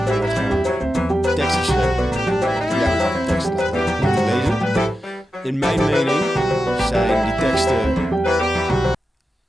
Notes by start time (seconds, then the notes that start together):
Already playing: A1
0.07 E3 G3 E4 G4 G5, cowbell, low agogo, maracas
0.22 E4, high conga, low agogo, maracas
0.36 G3 C4 C5 E5, cowbell, high conga, maracas
0.50 E2 G3 G4 G5, cowbell, high conga, low agogo, maracas
0.65 F#3, cowbell, high conga, low agogo, maracas
0.80 D2 C4 C5 E5, high conga, maracas
0.94 E2 E3, cowbell, high conga, low timbale, low agogo, maracas
1.09 G3 G4 G5, high conga, maracas
1.24 B4, cowbell, high conga, low agogo, maracas
1.38 E3 B3 G4 B4 D5, high conga, low agogo, maracas
1.53 cowbell, high conga, low agogo, maracas
1.68 B1 D3 G3 F#4 G4 G5, cowbell, low conga, low agogo, maracas
1.83 cowbell, high conga, low conga, low agogo, maracas
1.98 D3 B3 B4 D5, high conga, maracas
2.12 A1 G4, cowbell, high conga, low agogo, maracas
2.27 G3 D4 G4 G5, cowbell, high conga, maracas
2.42 E3 G3 E4 G4 G5, cowbell, high conga, low agogo, maracas
2.56 E4, high conga, low agogo, maracas
2.71 G3 C4 C5 E5, cowbell, high conga, maracas
2.85 E2 G3 G4 G5, cowbell, high conga, low agogo, maracas
3.00 F#3, cowbell, high conga, low agogo, maracas
3.14 C4 C5 E5, high conga, maracas
3.29 E2 E3, cowbell, high conga, low timbale, low agogo, maracas
3.44 G3 G4 G5, high conga, maracas
3.58 B4, cowbell, high conga, low agogo, maracas
3.73 E3 B3 G4 B4 D5, high conga, low agogo, maracas
3.87 cowbell, high conga, low agogo, maracas
4.01 G2 D3 G3 F#4 G4 G5, cowbell, low conga, low agogo, maracas
4.17 cowbell, high conga, low conga, low agogo, maracas
4.31 D3 B3 B4 D5, high conga, maracas
4.46 A2 G4, cowbell, high conga, low agogo, maracas
4.60 G3 G4 G5, cowbell, high conga, maracas
4.64 B4
4.74 A1 E3 E4 G4 A4, cowbell, high conga, high timbale, maracas
5.03 G3
5.33 F#3
5.63 A1 E3 E4 G4 A4, cowbell, high conga, high timbale, maracas
5.76 A1 E4 G4 A4, cowbell, high conga, high timbale, maracas
5.92 E3 B4, cowbell, low agogo
6.07 B3 G4 B4 D5, high conga, low agogo
6.21 E3, cowbell, high conga, low agogo
6.35 B1 G3 F#4 G4 G5, cowbell, low conga, low agogo
6.51 cowbell, high conga, low conga, low agogo
6.65 B3 B4 D5, high conga
6.79 A1 G4, cowbell, high conga, low agogo
6.94 E3 G3 D4 G4 G5, cowbell, high conga
7.09 D3 G3 E4 G4 G5, cowbell, low agogo
7.23 E4, high conga, low agogo
7.38 E3 C4 C5 E5, cowbell, high conga
7.53 E2 G3 G4 G5, cowbell, high conga, low agogo
7.67 D3, cowbell, high conga, low agogo
7.82 D2 C4 C5 E5, high conga
7.96 E2 D3, cowbell, high conga, low timbale, low agogo
8.11 G3 G4 G5, high conga
8.25 E3 B4, cowbell, low agogo
8.40 B3 G4 B4 D5, high conga, low agogo
8.55 E3, cowbell, high conga, low agogo
8.69 B1 G3 F#4 G4 G5, cowbell, low conga, low agogo
8.84 cowbell, high conga, low conga, low agogo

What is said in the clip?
En er werd gewoon tekst geschreven. En nou, ik heb jou een aantal teksten laten, laten Hmm. lezen. In mijn mening zijn die teksten